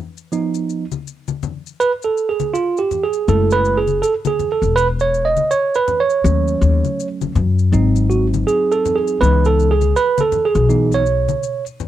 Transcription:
0.17 maracas
0.32 F3 B3 D#4, maracas
0.54 maracas
0.69 maracas
0.92 high conga, maracas
1.07 maracas
1.28 high conga, maracas
1.43 high conga, low conga, maracas
1.66 maracas
1.80 B4, maracas
2.02 A4, maracas
2.17 maracas
2.29 G#4
2.40 high conga, maracas
2.54 F4, maracas
2.77 G4, maracas
2.91 low conga, maracas
3.04 G#4
3.13 maracas
3.28 F#1 G#3 A3 E4 A4, maracas
3.51 B4, maracas
3.65 maracas
3.77 G#4
3.87 high conga, maracas
4.02 A4, maracas
4.25 G#4, high conga, maracas
4.39 high conga, low conga, maracas
4.52 A4
4.62 E1, maracas
4.76 B4, maracas
4.99 C#5, maracas
5.14 maracas
5.25 D#5
5.37 high conga, maracas
5.51 C#5, maracas
5.74 B4, maracas
5.88 low conga, maracas
6.00 C#5
6.10 maracas
6.24 D#2 F#3 A3 C#4, maracas
6.48 maracas
6.61 D#2, maracas
6.85 high conga, maracas
7.00 maracas
7.21 muted upright bass stroke, high conga, maracas
7.35 F#2, high conga, low conga, maracas
7.59 maracas
7.72 G#1 F#3 C4 D#4, maracas
7.96 maracas
8.10 F#4, maracas
8.34 high conga, maracas
8.47 G#4, maracas
8.72 A4, maracas
8.85 low conga, maracas
8.96 G#4
9.07 maracas
9.20 C#2 E3 B3 D#4 B4, maracas
9.45 A4, maracas
9.60 maracas
9.71 G#4
9.81 high conga, maracas
9.96 B4, maracas
10.18 A4, high conga, maracas
10.32 high conga, low conga, maracas
10.45 G#4
10.55 B1, maracas
10.69 E3 B3 D#4, maracas
10.92 C#5, maracas
11.06 maracas
11.29 high conga, maracas
11.43 maracas
11.66 maracas
11.80 low conga, maracas

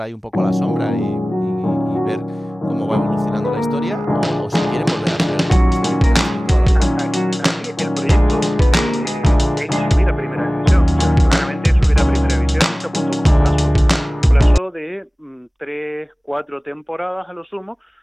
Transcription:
0.33 A#2 D#3 F#3 C#4 F#4
0.67 A#2 D#3 F#3 C#4
0.86 A#3 A#4
0.99 G#3 G#4
1.31 F#3 F#4
1.64 A#2 D#3 F#3 C#4
1.95 F#3 F#4
2.61 A#2 D#3 F#3 C#4
2.91 D2 A#2 F3 G#3 G#4
2.95 G#3 D4
3.44 B3 B4
3.56 A#3 A#4
3.91 G#3 G#4
4.07 D2 A#2 F3 G#3 D4
4.23 snare
4.52 D2 A#2 F3 G#3 D4 G#4, snare
4.87 snare
5.07 snare
5.19 D2 A#2 F3 G#3 D4, snare
5.39 snare
5.50 A#2 D#3 F#3 C#4 F#4, kick, closed hi-hat
5.72 closed hi-hat
5.83 A#2 D#3 F#3 C#4, closed hi-hat
6.01 A#3 A#4, kick, closed hi-hat
6.16 G#3 G#4, snare, clap, closed hi-hat
6.48 F#3 F#4, kick, closed hi-hat
6.67 kick, closed hi-hat
6.80 A#2 D#3 F#3 C#4, closed hi-hat
6.99 closed hi-hat
7.14 F#3 F#4, closed hi-hat
7.33 closed hi-hat
7.45 snare, clap, closed hi-hat
7.64 closed hi-hat
7.77 A#2 D#3 F#3 C#4, closed hi-hat
7.97 closed hi-hat
8.09 D2 A#2 F3 G#3 D4 G#4, kick, closed hi-hat
8.30 closed hi-hat
8.42 snare, closed hi-hat
8.59 B3 B4, kick, closed hi-hat
8.73 A#3 A#4, snare, clap, closed hi-hat
8.94 closed hi-hat
9.05 G#3 G#4, closed hi-hat
9.23 D2 A#2 F3 G#3 D4, kick, closed hi-hat
9.40 closed hi-hat
9.57 closed hi-hat
9.69 D2 A#2 F3 G#3 D4, closed hi-hat
9.73 G#3 G#4
9.91 kick, closed hi-hat
10.35 D2 A#2 F3 G#3 D4
10.66 D#2 A#2 D#3 F#3 C#4, kick, closed hi-hat
10.88 closed hi-hat
10.99 A#2 D#3 F#3 C#4, closed hi-hat
11.17 kick, closed hi-hat
11.33 snare, clap, closed hi-hat
11.65 C#2, kick, closed hi-hat
11.83 kick, closed hi-hat
11.96 A#2 D#3 F#3 C#4, closed hi-hat
12.15 closed hi-hat
12.30 closed hi-hat
12.49 closed hi-hat
12.62 snare, clap, closed hi-hat
12.80 closed hi-hat
12.93 A#2 D#3 F#3 C#4, closed hi-hat
13.13 closed hi-hat
13.25 D2 A#2 F3 G#3 D4, kick, closed hi-hat
13.46 closed hi-hat
13.58 closed hi-hat
13.75 kick, closed hi-hat
13.91 snare, clap, closed hi-hat
14.23 A#1, kick, closed hi-hat
14.39 D2 A#2 F3 G#3 D4, kick, closed hi-hat
14.55 D2

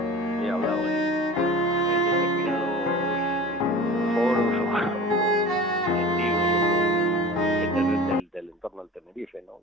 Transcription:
Already playing: D#2 D#3 F#3 A#3 D#4 C#5
0.62 F#3 D#4 C#5
1.36 C#2 C#3 F3 C#4 F4 C5
2.11 F3 C#4 C5
2.47 C#4
2.86 F3 C#4 C5
3.60 G#1 G#2 F3 A#3 C#4 G#4
4.35 G#1 G#2 F#3 C4 G#4
4.72 G#3
5.10 F#3 C4 G#4
5.49 F#4
5.86 F1 F2 F3 G#3 D#4 F4 G#4
6.61 F3 D#4 G#4
7.36 F3 D#4 G#4
7.73 C#4
8.10 G#1 G#2 D#3 F#3 C4 G#4

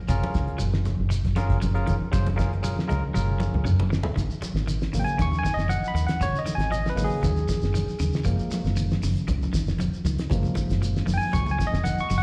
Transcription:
0.08 F#1 C3 C#4 F4 G#4 A#4, kick, closed hi-hat, shekere
0.23 closed hi-hat, high conga, low conga
0.34 C#2, kick, snare, closed hi-hat, shekere
0.48 closed hi-hat
0.58 F#1 F#3, closed hi-hat, shekere
0.74 snare
0.85 snare, closed hi-hat, high conga, low conga, shekere
0.99 F#1
1.10 muted clean electric guitar stroke, closed hi-hat, shekere
1.25 F#1, kick, snare, closed hi-hat
1.36 C#3 C#4 F4 G#4 A#4, closed hi-hat, high conga, shekere
1.50 kick, snare, closed hi-hat
1.61 F#1 F#3, closed hi-hat, high conga, shekere
1.74 C#4 F4 G#4 A#4, closed hi-hat
1.87 F1 D#3, closed hi-hat, high conga, low conga, shekere
2.01 muted fingered electric bass stroke
2.11 F#1 F#3 C#4 F4 G#4 C5, kick, snare, closed hi-hat, shekere
2.27 closed hi-hat, high conga, low conga
2.36 G#3 C#4 F4 G#4 A#4, kick, snare, closed hi-hat, shekere
2.53 closed hi-hat
2.62 F#3 C#4 F4 G#4 A#4, closed hi-hat, shekere
2.76 snare, high conga
2.87 C#2 G#3 C#4 F4 G#4 A#4, closed hi-hat, high conga, low conga, shekere
3.14 F#1 F#3 C#4 F4 G#4 A#4, high tom, shekere
3.29 high tom
3.40 F3, high conga, shekere
3.54 C#2, mid tom, high conga
3.65 F#2 F#3, mid tom, high conga, shekere
3.79 F#1, low conga
3.90 F3, snare, shekere
4.03 floor tom, low conga
4.16 G#1 D#3, kick, snare, closed hi-hat, low conga, shekere
4.30 shekere
4.42 F#3, muted fingered electric bass stroke, closed hi-hat, high conga, shekere
4.54 G#1, snare, shekere
4.67 D#3, closed hi-hat, shekere
4.81 snare, shekere
4.93 G#1 C#3 F#3 A#3, muted clean electric guitar stroke, open hi-hat, high conga, low conga, shekere
4.99 G5
5.04 G#5, closed hi-hat, shekere
5.18 D#2 C#3 C#6, kick, closed hi-hat, high conga, shekere
5.32 high conga, low conga, shekere
5.39 G#5
5.43 D#3, kick, snare, closed hi-hat, shekere
5.54 F#1 D#5
5.58 snare, shekere
5.68 F3 F#5, closed hi-hat, high conga, shekere
5.82 muted fingered electric bass stroke, shekere
5.88 B5
5.94 D#2 D#3, closed hi-hat, high conga, shekere
6.07 F#5, snare, closed hi-hat, shekere
6.21 G#1 C#3 C#5, kick, closed hi-hat, low conga, shekere
6.35 D#5, snare, shekere
6.45 D#3, muted fingered electric bass stroke, snare, closed hi-hat, high conga, shekere
6.55 G#1 G#5
6.60 snare, closed hi-hat, shekere
6.71 F3 D#5, closed hi-hat, shekere
6.86 snare, high conga, shekere
6.90 B4
6.95 G#1 C#3 D#3 F#3 A#3, open hi-hat, high conga, low conga, shekere
7.04 G#4
7.11 shekere
7.23 D#2 F#3, kick, closed hi-hat, high conga, shekere
7.36 low conga, shekere
7.49 F3, kick, snare, closed hi-hat, shekere
7.61 F#1, snare, shekere
7.74 D#3, closed hi-hat, high conga, shekere
7.87 muted fingered electric bass stroke, shekere
8.00 D#2 C#3, closed hi-hat, high conga, shekere
8.13 snare, shekere
8.24 F#1 F3 G#3 A#3, kick, closed hi-hat, low conga, shekere
8.39 shekere
8.51 F#3, muted fingered electric bass stroke, snare, closed hi-hat, high conga, shekere
8.64 F#1, snare, shekere
8.76 D#3, closed hi-hat, shekere
8.90 snare, high conga, shekere
9.02 F#1 C#3, open hi-hat, high conga, shekere
9.16 closed hi-hat, shekere
9.28 C#2 C#3, kick, closed hi-hat, high conga, shekere
9.42 high conga, low conga, shekere
9.53 D#3, kick, snare, closed hi-hat, shekere
9.66 F1, snare, shekere
9.79 F3, closed hi-hat, high conga, shekere
9.93 muted fingered electric bass stroke, shekere
10.04 C#2 D#3, closed hi-hat, high conga, shekere
10.19 snare, closed hi-hat, shekere
10.30 F#1 C#3 F3 G#3 A#3, kick, closed hi-hat, low conga, shekere
10.43 high conga, shekere
10.55 D#3, muted fingered electric bass stroke, kick, closed hi-hat, high conga, shekere
10.70 F#1, snare, closed hi-hat, shekere
10.82 F3, closed hi-hat, shekere
10.96 snare, shekere
11.06 F#1 D#3, open hi-hat, high conga, low conga, shekere
11.14 G5 G#5
11.21 shekere
11.33 C#2 F#3 C#6, kick, closed hi-hat, high conga, shekere
11.46 low conga, shekere
11.51 G#5
11.59 F3, kick, snare, closed hi-hat, shekere
11.67 D#5
11.72 F1, snare, shekere
11.84 D#3 F#5, closed hi-hat, high conga, shekere
11.98 C#6, muted fingered electric bass stroke, shekere
12.10 F#1 C#3, open hi-hat, high conga, shekere
12.18 F#5

